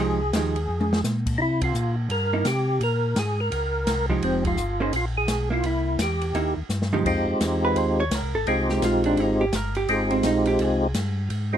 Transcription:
0.00 0.33 C2 medium
0.00 0.18 F3 medium
0.00 0.19 G#3 medium
0.00 0.19 D#4 medium
0.00 0.19 G4 medium
0.00 1.01 G#4 medium
0.33 0.68 D#2 medium
0.33 0.54 F3 soft
0.33 0.54 G#3 medium
0.33 0.55 D#4 medium
0.33 0.55 G4 medium
0.33 snare medium
0.33 hi-hat pedal medium
0.33 ride medium
0.56 ride soft
0.69 1.03 F2 medium
0.81 high tom medium
0.93 snare medium
1.04 1.38 A#2 medium
1.04 snare medium
1.04 hi-hat pedal medium
1.26 kick medium
1.26 crash medium
1.38 1.73 C3 medium
1.38 1.40 D#4 medium
1.38 1.61 E4 loud
1.61 1.96 F4 medium
1.61 kick medium
1.61 ride medium
1.74 2.09 A#2 medium
1.74 hi-hat pedal medium
2.10 2.44 G2 medium
2.10 2.47 A#4 loud
2.10 ride medium
2.33 2.45 A#3 medium
2.33 2.45 D#4 medium
2.33 2.45 E4 medium
2.45 2.79 C3 medium
2.45 2.83 G4 medium
2.45 snare medium
2.45 hi-hat pedal medium
2.45 ride medium
2.80 3.15 A#2 medium
2.80 3.19 A#4 loud
2.80 ride medium
3.16 3.50 G#2 medium
3.16 3.40 G#4 medium
3.16 snare medium
3.16 hi-hat pedal medium
3.16 ride medium
3.40 4.06 A#4 loud
3.52 3.86 C#2 medium
3.52 ride medium
3.87 4.21 C2 medium
3.87 snare medium
3.87 hi-hat pedal medium
3.87 ride medium
4.09 4.55 F3 medium
4.09 4.55 G#3 medium
4.09 4.56 D#4 medium
4.09 4.56 G4 medium
4.09 kick soft
4.22 4.56 F1 medium
4.22 4.44 C4 medium
4.22 ride medium
4.44 4.82 F4 medium
4.44 kick medium
4.44 ride medium
4.57 4.92 G1 medium
4.57 hi-hat pedal medium
4.80 4.92 A#3 medium
4.80 4.92 C#4 medium
4.80 4.93 D#4 medium
4.80 4.92 G#4 medium
4.80 4.93 C5 medium
4.93 5.27 A#1 medium
4.93 5.05 F4 medium
4.93 ride medium
5.17 5.49 G#4 medium
5.28 5.62 B1 medium
5.28 snare medium
5.28 hi-hat pedal medium
5.28 ride medium
5.50 5.96 A#3 medium
5.50 5.97 E4 medium
5.50 5.65 F4 medium
5.63 5.97 C2 medium
5.63 6.01 E4 medium
5.63 ride medium
5.99 6.33 E2 medium
5.99 6.54 G4 medium
5.99 snare medium
5.99 hi-hat pedal medium
5.99 ride medium
6.21 ride soft
6.34 6.55 D#2 medium
6.34 6.55 A#3 medium
6.34 6.55 D#4 medium
6.34 6.55 E4 medium
6.34 ride soft
6.56 6.63 D#2 soft
6.69 7.04 G2 medium
6.69 snare soft
6.69 hi-hat pedal medium
6.82 snare medium
6.93 7.04 F3 medium
6.93 7.04 G#3 medium
6.93 7.04 D#4 medium
6.93 7.05 G4 medium
6.93 floor tom medium
7.05 7.26 F2 medium
7.05 8.04 G#3 medium
7.05 8.04 C4 medium
7.05 8.04 D#4 medium
7.05 8.04 F4 medium
7.05 8.05 G4 medium
7.05 kick medium
7.05 crash medium
7.28 7.34 F2 soft
7.41 7.75 E2 medium
7.41 snare medium
7.41 hi-hat pedal medium
7.41 ride medium
7.65 7.78 B4 medium
7.75 8.10 D#2 medium
7.75 7.99 C5 medium
7.75 ride medium
8.00 8.15 C#5 medium
8.11 8.23 C#2 medium
8.11 snare medium
8.11 hi-hat pedal medium
8.11 ride medium
8.15 8.35 A#4 medium
8.23 8.35 C2 medium
8.34 8.46 G#1 medium
8.34 8.47 A4 medium
8.47 8.81 C2 medium
8.47 9.46 G#3 medium
8.47 9.46 C4 medium
8.47 9.46 D#4 medium
8.47 9.46 F4 medium
8.47 9.46 G4 medium
8.47 8.69 G#4 medium
8.47 ride soft
8.69 8.83 G4 medium
8.69 snare soft
8.82 9.16 A#1 medium
8.82 9.05 F4 medium
8.82 snare medium
8.82 hi-hat pedal medium
8.82 ride medium
9.04 9.20 D4 medium
9.04 ride soft
9.17 9.52 G#1 medium
9.17 9.41 D#4 medium
9.17 ride medium
9.41 9.55 G4 medium
9.53 9.87 G1 loud
9.53 9.76 A#4 loud
9.53 snare medium
9.53 hi-hat pedal medium
9.53 ride medium
9.75 9.90 G4 medium
9.75 ride soft
9.87 10.22 G#1 medium
9.87 10.87 G#3 medium
9.87 10.87 C4 medium
9.87 10.87 D#4 medium
9.87 10.88 F4 medium
9.87 10.88 G4 medium
9.87 10.11 G#4 medium
9.87 ride medium
10.11 10.24 C4 medium
10.11 ride soft
10.23 10.58 A#1 medium
10.23 10.47 D#4 medium
10.23 snare medium
10.23 hi-hat pedal medium
10.23 ride medium
10.46 10.62 G4 medium
10.46 ride medium
10.59 10.94 C2 medium
10.59 11.31 G#4 medium
10.59 ride medium
10.94 11.29 G2 medium
10.94 snare medium
10.94 hi-hat pedal medium
10.94 ride medium
11.30 11.57 G#2 medium
11.30 ride medium
11.53 11.57 G#3 medium
11.53 11.57 C4 medium
11.53 11.57 D#4 medium
11.53 11.57 F4 medium
11.53 11.57 G4 medium

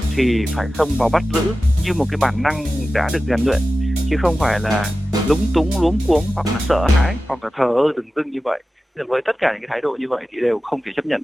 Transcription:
0.02 0.71 D2 medium
0.02 kick soft
0.02 open hi-hat soft
0.47 closed hi-hat medium
0.74 0.83 D2 soft
0.74 open hi-hat soft
0.89 1.58 A1 medium
0.89 kick soft
0.89 open hi-hat soft
1.34 snare soft
1.34 closed hi-hat medium
1.62 1.70 A1 soft
1.62 kick medium
1.62 open hi-hat soft
1.77 2.46 G1 medium
1.77 kick soft
1.77 open hi-hat soft
2.21 closed hi-hat medium
2.50 2.58 G1 soft
2.50 open hi-hat soft
2.65 3.49 D2 medium
2.65 kick soft
2.65 open hi-hat soft
3.09 closed hi-hat medium
3.38 open hi-hat soft
3.52 4.36 C2 medium
3.52 kick soft
3.52 open hi-hat medium
3.96 closed hi-hat medium
4.25 open hi-hat soft
4.40 5.24 G1 medium
4.40 kick soft
4.40 open hi-hat soft
4.69 snare soft
4.84 closed hi-hat medium
5.13 snare medium
5.13 open hi-hat soft
5.28 6.11 C2 medium
5.28 kick soft
5.28 open hi-hat medium
5.71 closed hi-hat medium
6.00 open hi-hat soft
6.15 6.56 G1 medium
6.15 kick soft
6.15 open hi-hat soft
6.45 snare soft
6.59 6.86 B1 medium
6.59 closed hi-hat medium
6.88 7.02 C2 medium
6.88 kick medium
6.88 snare medium
6.88 crash medium

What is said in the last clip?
thì phải xông vào bắt giữ như một cái bản năng đã được rèn luyện chứ không phải là lúng túng luống cuống hoặc là sợ hãi hoặc là thờ ơ dừng dưng như vậy. Với tất cả những cái thái độ như vậy thì đều không thể chấp nhận